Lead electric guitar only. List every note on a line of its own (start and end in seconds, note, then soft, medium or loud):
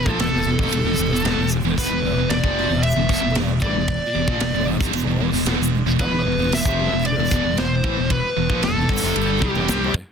0.00 0.11 B4 loud
0.11 0.21 A4 loud
0.21 1.48 A4 medium
1.79 2.33 B4 medium
2.30 2.82 D5 medium
2.83 3.32 E5 loud
3.62 4.64 D5 loud
6.01 6.55 B4 loud
6.54 7.02 E5 loud
7.06 7.60 D5 loud
7.59 8.11 C5 medium
8.11 8.63 B4 loud
8.64 9.50 A4 medium
9.50 9.91 G4 medium